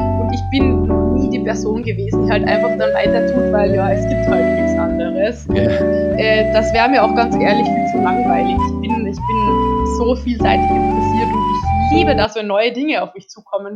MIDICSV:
0, 0, Header, 1, 4, 480
1, 0, Start_track
1, 0, Tempo, 612245
1, 474, Time_signature, 4, 2, 24, 8
1, 9602, End_track
2, 0, Start_track
2, 0, Title_t, "Flute"
2, 0, Program_c, 0, 73
2, 0, Note_on_c, 0, 81, 104
2, 213, Note_off_c, 0, 81, 0
2, 1932, Note_on_c, 0, 76, 96
2, 2146, Note_off_c, 0, 76, 0
2, 2183, Note_on_c, 0, 73, 102
2, 2899, Note_on_c, 0, 74, 87
2, 2911, Note_off_c, 0, 73, 0
2, 3089, Note_on_c, 0, 75, 62
2, 3100, Note_off_c, 0, 74, 0
2, 3138, Note_on_c, 0, 76, 91
2, 3149, Note_off_c, 0, 75, 0
2, 4085, Note_off_c, 0, 76, 0
2, 4334, Note_on_c, 0, 74, 83
2, 4816, Note_on_c, 0, 76, 84
2, 4827, Note_off_c, 0, 74, 0
2, 5290, Note_on_c, 0, 79, 91
2, 5302, Note_off_c, 0, 76, 0
2, 5721, Note_off_c, 0, 79, 0
2, 5724, Note_on_c, 0, 79, 58
2, 5774, Note_on_c, 0, 80, 87
2, 5786, Note_off_c, 0, 79, 0
2, 6006, Note_on_c, 0, 77, 93
2, 6017, Note_off_c, 0, 80, 0
2, 6254, Note_on_c, 0, 78, 97
2, 6265, Note_off_c, 0, 77, 0
2, 6489, Note_on_c, 0, 79, 86
2, 6501, Note_off_c, 0, 78, 0
2, 6721, Note_off_c, 0, 79, 0
2, 6728, Note_on_c, 0, 83, 100
2, 6781, Note_off_c, 0, 83, 0
2, 6973, Note_on_c, 0, 81, 88
2, 7025, Note_off_c, 0, 81, 0
2, 7210, Note_on_c, 0, 83, 95
2, 7890, Note_off_c, 0, 83, 0
2, 8164, Note_on_c, 0, 79, 99
2, 8556, Note_on_c, 0, 81, 98
2, 8568, Note_off_c, 0, 79, 0
2, 8889, Note_on_c, 0, 83, 101
2, 8901, Note_off_c, 0, 81, 0
2, 9121, Note_off_c, 0, 83, 0
2, 9128, Note_on_c, 0, 79, 96
2, 9570, Note_off_c, 0, 79, 0
2, 9602, End_track
3, 0, Start_track
3, 0, Title_t, "Tine electric piano"
3, 0, Program_c, 1, 4
3, 0, Note_on_c, 1, 55, 62
3, 0, Note_on_c, 1, 59, 58
3, 0, Note_on_c, 1, 61, 54
3, 0, Note_on_c, 1, 66, 66
3, 0, Note_on_c, 1, 76, 65
3, 214, Note_off_c, 1, 76, 0
3, 227, Note_on_c, 1, 79, 65
3, 245, Note_off_c, 1, 55, 0
3, 245, Note_off_c, 1, 59, 0
3, 247, Note_off_c, 1, 61, 0
3, 249, Note_off_c, 1, 66, 0
3, 453, Note_off_c, 1, 79, 0
3, 463, Note_on_c, 1, 55, 75
3, 469, Note_on_c, 1, 57, 71
3, 470, Note_on_c, 1, 62, 76
3, 472, Note_on_c, 1, 66, 87
3, 651, Note_off_c, 1, 55, 0
3, 654, Note_off_c, 1, 57, 0
3, 655, Note_off_c, 1, 62, 0
3, 656, Note_off_c, 1, 66, 0
3, 701, Note_on_c, 1, 55, 83
3, 702, Note_on_c, 1, 57, 70
3, 707, Note_on_c, 1, 62, 77
3, 709, Note_on_c, 1, 66, 86
3, 1380, Note_off_c, 1, 55, 0
3, 1381, Note_off_c, 1, 57, 0
3, 1383, Note_off_c, 1, 62, 0
3, 1384, Note_off_c, 1, 66, 0
3, 1663, Note_on_c, 1, 54, 59
3, 1666, Note_on_c, 1, 57, 63
3, 1669, Note_on_c, 1, 62, 68
3, 1673, Note_on_c, 1, 66, 81
3, 1716, Note_on_c, 1, 55, 73
3, 1732, Note_off_c, 1, 54, 0
3, 2165, Note_off_c, 1, 57, 0
3, 2167, Note_off_c, 1, 62, 0
3, 2169, Note_off_c, 1, 66, 0
3, 2190, Note_off_c, 1, 55, 0
3, 2396, Note_on_c, 1, 54, 70
3, 2396, Note_on_c, 1, 57, 60
3, 2398, Note_on_c, 1, 61, 59
3, 2404, Note_on_c, 1, 64, 72
3, 2578, Note_off_c, 1, 54, 0
3, 2578, Note_off_c, 1, 57, 0
3, 2579, Note_off_c, 1, 61, 0
3, 2582, Note_off_c, 1, 64, 0
3, 2635, Note_on_c, 1, 54, 67
3, 2638, Note_on_c, 1, 57, 61
3, 2639, Note_on_c, 1, 61, 58
3, 2642, Note_on_c, 1, 66, 74
3, 3307, Note_off_c, 1, 54, 0
3, 3309, Note_off_c, 1, 57, 0
3, 3309, Note_off_c, 1, 61, 0
3, 3311, Note_off_c, 1, 66, 0
3, 3349, Note_on_c, 1, 55, 77
3, 3354, Note_on_c, 1, 59, 67
3, 3354, Note_on_c, 1, 62, 67
3, 3358, Note_on_c, 1, 66, 77
3, 3555, Note_off_c, 1, 55, 0
3, 3558, Note_off_c, 1, 59, 0
3, 3558, Note_off_c, 1, 62, 0
3, 3560, Note_off_c, 1, 66, 0
3, 3588, Note_on_c, 1, 55, 61
3, 3594, Note_on_c, 1, 59, 55
3, 3598, Note_on_c, 1, 62, 52
3, 3598, Note_on_c, 1, 64, 67
3, 4087, Note_off_c, 1, 55, 0
3, 4090, Note_off_c, 1, 59, 0
3, 4091, Note_off_c, 1, 62, 0
3, 4091, Note_off_c, 1, 64, 0
3, 4301, Note_on_c, 1, 55, 66
3, 4307, Note_on_c, 1, 57, 58
3, 4308, Note_on_c, 1, 62, 64
3, 4309, Note_on_c, 1, 66, 68
3, 4490, Note_off_c, 1, 55, 0
3, 4493, Note_off_c, 1, 57, 0
3, 4494, Note_off_c, 1, 62, 0
3, 4495, Note_off_c, 1, 66, 0
3, 4544, Note_on_c, 1, 55, 66
3, 4550, Note_on_c, 1, 62, 64
3, 4551, Note_on_c, 1, 57, 60
3, 4552, Note_on_c, 1, 66, 73
3, 5221, Note_off_c, 1, 55, 0
3, 5224, Note_off_c, 1, 62, 0
3, 5225, Note_off_c, 1, 57, 0
3, 5225, Note_off_c, 1, 66, 0
3, 5500, Note_on_c, 1, 55, 63
3, 5502, Note_on_c, 1, 57, 55
3, 5505, Note_on_c, 1, 62, 56
3, 5511, Note_on_c, 1, 66, 64
3, 5735, Note_off_c, 1, 62, 0
3, 5737, Note_off_c, 1, 55, 0
3, 5738, Note_on_c, 1, 56, 65
3, 5739, Note_on_c, 1, 60, 62
3, 5745, Note_on_c, 1, 62, 59
3, 5746, Note_on_c, 1, 55, 77
3, 5748, Note_off_c, 1, 57, 0
3, 5752, Note_off_c, 1, 66, 0
3, 6154, Note_off_c, 1, 56, 0
3, 6155, Note_off_c, 1, 60, 0
3, 6157, Note_off_c, 1, 62, 0
3, 6158, Note_off_c, 1, 55, 0
3, 6219, Note_on_c, 1, 55, 66
3, 6221, Note_on_c, 1, 59, 62
3, 6228, Note_on_c, 1, 61, 61
3, 6228, Note_on_c, 1, 66, 72
3, 6410, Note_off_c, 1, 55, 0
3, 6410, Note_off_c, 1, 59, 0
3, 6414, Note_off_c, 1, 61, 0
3, 6414, Note_off_c, 1, 66, 0
3, 6465, Note_on_c, 1, 55, 68
3, 6469, Note_on_c, 1, 59, 63
3, 6471, Note_on_c, 1, 61, 62
3, 6471, Note_on_c, 1, 67, 76
3, 7142, Note_off_c, 1, 55, 0
3, 7144, Note_off_c, 1, 59, 0
3, 7145, Note_off_c, 1, 61, 0
3, 7145, Note_off_c, 1, 67, 0
3, 7423, Note_on_c, 1, 59, 57
3, 7424, Note_on_c, 1, 55, 60
3, 7428, Note_on_c, 1, 61, 56
3, 7432, Note_on_c, 1, 69, 71
3, 7924, Note_off_c, 1, 55, 0
3, 7924, Note_off_c, 1, 59, 0
3, 7926, Note_off_c, 1, 61, 0
3, 7928, Note_off_c, 1, 69, 0
3, 8150, Note_on_c, 1, 55, 67
3, 8154, Note_on_c, 1, 57, 65
3, 8156, Note_on_c, 1, 62, 62
3, 8157, Note_on_c, 1, 66, 75
3, 8335, Note_off_c, 1, 55, 0
3, 8337, Note_off_c, 1, 57, 0
3, 8338, Note_off_c, 1, 62, 0
3, 8338, Note_off_c, 1, 66, 0
3, 8385, Note_on_c, 1, 55, 64
3, 8387, Note_on_c, 1, 57, 62
3, 8389, Note_on_c, 1, 62, 62
3, 8394, Note_on_c, 1, 66, 78
3, 9062, Note_off_c, 1, 55, 0
3, 9063, Note_off_c, 1, 57, 0
3, 9064, Note_off_c, 1, 62, 0
3, 9066, Note_off_c, 1, 66, 0
3, 9354, Note_on_c, 1, 55, 63
3, 9357, Note_on_c, 1, 57, 55
3, 9358, Note_on_c, 1, 62, 56
3, 9363, Note_on_c, 1, 69, 64
3, 9602, Note_off_c, 1, 55, 0
3, 9602, Note_off_c, 1, 57, 0
3, 9602, Note_off_c, 1, 62, 0
3, 9602, Note_off_c, 1, 69, 0
3, 9602, End_track
4, 0, Start_track
4, 0, Title_t, "Upright bass"
4, 0, Program_c, 2, 32
4, 0, Note_on_c, 2, 30, 80
4, 449, Note_off_c, 2, 30, 0
4, 475, Note_on_c, 2, 28, 108
4, 930, Note_off_c, 2, 28, 0
4, 951, Note_on_c, 2, 35, 83
4, 1408, Note_off_c, 2, 35, 0
4, 1432, Note_on_c, 2, 33, 87
4, 1888, Note_off_c, 2, 33, 0
4, 1915, Note_on_c, 2, 37, 83
4, 2370, Note_off_c, 2, 37, 0
4, 2392, Note_on_c, 2, 38, 95
4, 2849, Note_off_c, 2, 38, 0
4, 2876, Note_on_c, 2, 33, 85
4, 3331, Note_off_c, 2, 33, 0
4, 3355, Note_on_c, 2, 40, 85
4, 3810, Note_off_c, 2, 40, 0
4, 3836, Note_on_c, 2, 38, 81
4, 4291, Note_off_c, 2, 38, 0
4, 4318, Note_on_c, 2, 40, 93
4, 4772, Note_off_c, 2, 40, 0
4, 4793, Note_on_c, 2, 35, 84
4, 5249, Note_off_c, 2, 35, 0
4, 5271, Note_on_c, 2, 38, 82
4, 5728, Note_off_c, 2, 38, 0
4, 5747, Note_on_c, 2, 40, 96
4, 6226, Note_off_c, 2, 40, 0
4, 6226, Note_on_c, 2, 33, 102
4, 6686, Note_off_c, 2, 33, 0
4, 6708, Note_on_c, 2, 40, 82
4, 7167, Note_off_c, 2, 40, 0
4, 7191, Note_on_c, 2, 35, 94
4, 7648, Note_off_c, 2, 35, 0
4, 7676, Note_on_c, 2, 37, 85
4, 8130, Note_off_c, 2, 37, 0
4, 8150, Note_on_c, 2, 28, 95
4, 8638, Note_off_c, 2, 28, 0
4, 8638, Note_on_c, 2, 31, 86
4, 9092, Note_off_c, 2, 31, 0
4, 9117, Note_on_c, 2, 28, 89
4, 9571, Note_off_c, 2, 28, 0
4, 9602, End_track
0, 0, End_of_file